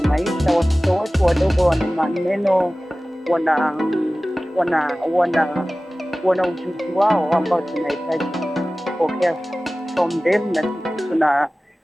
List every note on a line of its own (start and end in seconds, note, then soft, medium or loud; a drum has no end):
0.00 1.82 E4 medium
0.00 1.82 E5 medium
0.04 0.14 F#3 medium
0.04 0.14 C4 medium
0.04 0.14 E4 medium
0.04 0.14 B4 loud
0.04 kick loud
0.18 closed hi-hat soft
0.26 1.79 F#3 loud
0.26 1.79 C4 medium
0.26 1.79 E4 medium
0.26 1.79 B4 loud
0.26 open hi-hat loud
0.40 0.46 D2 loud
0.40 closed hi-hat medium
0.48 snare loud
0.62 0.77 D2 loud
0.62 closed hi-hat medium
0.70 open hi-hat loud
0.84 0.90 F#2 medium
0.84 cross-stick medium
0.84 snare medium
0.84 closed hi-hat medium
1.06 closed hi-hat medium
1.14 1.73 D2 medium
1.14 kick loud
1.14 cross-stick medium
1.14 open hi-hat loud
1.28 cross-stick medium
1.28 closed hi-hat medium
1.36 cross-stick medium
1.36 snare loud
1.50 kick loud
1.50 cross-stick medium
1.50 closed hi-hat soft
1.58 open hi-hat loud
1.72 1.78 A1 medium
1.72 cross-stick medium
1.72 closed hi-hat medium
1.80 1.90 A3 medium
1.80 8.87 C4 medium
1.80 1.90 C4 medium
1.80 11.17 C4 medium
1.80 1.90 F#4 medium
1.80 8.87 B4 medium
1.80 1.90 B4 loud
1.80 2.02 C5 medium
1.80 crash medium
2.01 2.12 A3 medium
2.01 2.12 C4 medium
2.01 2.12 F#4 medium
2.01 5.81 A4 medium
2.01 2.12 C5 medium
2.16 2.36 C5 medium
2.16 closed hi-hat medium
2.38 closed hi-hat soft
2.47 2.75 C5 medium
2.60 11.17 B5 medium
2.60 cross-stick medium
2.60 closed hi-hat medium
2.82 closed hi-hat soft
2.91 cross-stick medium
3.05 closed hi-hat medium
3.26 3.47 B4 medium
3.26 closed hi-hat soft
3.31 11.17 F#5 medium
3.49 closed hi-hat medium
3.57 3.67 A3 medium
3.57 3.67 C4 medium
3.57 3.67 F#4 medium
3.57 3.67 B4 medium
3.79 5.10 A3 medium
3.79 5.10 C4 medium
3.79 5.10 F#4 medium
3.79 5.10 B4 loud
3.93 4.13 F#4 medium
3.93 closed hi-hat medium
4.15 closed hi-hat soft
4.23 4.44 F#4 medium
4.37 cross-stick medium
4.37 closed hi-hat medium
4.59 closed hi-hat soft
4.68 cross-stick medium
4.81 closed hi-hat medium
4.89 5.18 B4 medium
5.03 closed hi-hat soft
5.25 closed hi-hat medium
5.33 5.43 F#3 medium
5.33 5.43 C4 medium
5.33 5.43 D4 medium
5.33 5.43 E4 medium
5.33 5.43 B4 loud
5.33 5.54 D5 medium
5.41 10.19 E4 medium
5.56 5.65 F#3 medium
5.56 5.65 C4 medium
5.56 5.65 D4 medium
5.56 5.65 E4 medium
5.56 5.65 C5 medium
5.69 5.89 D5 medium
5.69 closed hi-hat medium
5.91 closed hi-hat soft
6.00 6.28 D5 medium
6.13 cross-stick medium
6.13 closed hi-hat medium
6.35 closed hi-hat soft
6.41 10.17 D5 medium
6.41 cross-stick medium
6.57 closed hi-hat medium
6.79 7.00 C5 medium
6.79 closed hi-hat soft
7.02 closed hi-hat medium
7.10 7.20 F#3 medium
7.10 7.20 C4 medium
7.10 7.20 D4 medium
7.10 7.20 E4 medium
7.10 7.20 B4 loud
7.32 8.19 F#3 medium
7.32 8.19 C4 medium
7.32 8.19 D4 medium
7.32 8.19 E4 medium
7.32 8.19 B4 loud
7.45 7.66 A4 medium
7.45 closed hi-hat medium
7.68 closed hi-hat soft
7.76 7.97 B4 medium
7.90 cross-stick medium
7.90 closed hi-hat medium
8.12 closed hi-hat soft
8.20 8.30 F#3 medium
8.20 8.30 C4 medium
8.20 8.30 D4 medium
8.20 8.30 E4 medium
8.20 8.30 B4 medium
8.20 cross-stick medium
8.34 8.44 F#3 medium
8.34 8.44 C4 medium
8.34 8.44 D4 medium
8.34 8.44 E4 medium
8.34 8.44 B4 medium
8.34 closed hi-hat medium
8.42 8.71 D5 medium
8.56 8.84 F#3 medium
8.56 8.84 C4 medium
8.56 8.84 D4 medium
8.56 8.84 E4 medium
8.56 8.84 B4 medium
8.56 closed hi-hat soft
8.78 closed hi-hat medium
8.86 8.96 A3 medium
8.86 11.17 A3 medium
8.86 8.96 C4 medium
8.86 8.96 F#4 medium
8.86 11.17 A4 medium
8.86 8.96 B4 loud
8.86 9.07 C5 medium
9.09 9.18 A3 medium
9.09 9.18 C4 medium
9.09 9.18 F#4 medium
9.09 9.18 C5 medium
9.22 11.17 A4 medium
9.22 9.42 C5 medium
9.22 closed hi-hat medium
9.44 closed hi-hat medium
9.53 9.81 C5 medium
9.66 cross-stick medium
9.66 closed hi-hat medium
9.88 closed hi-hat soft
9.97 cross-stick medium
10.10 closed hi-hat medium
10.32 10.53 B4 medium
10.32 closed hi-hat soft
10.54 closed hi-hat medium
10.63 10.73 A3 medium
10.63 10.73 C4 medium
10.63 10.73 F#4 medium
10.63 10.73 B4 loud
10.85 11.17 A3 medium
10.85 11.17 C4 medium
10.85 11.17 F#4 medium
10.85 11.17 B4 loud
10.98 11.17 F#4 medium
10.98 closed hi-hat medium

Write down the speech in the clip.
maisha. Watoto wetu wadogo wana maneno, wana wana wana wana ujuzi wao ambao tunahitaji kupokea from them, na sisi tuna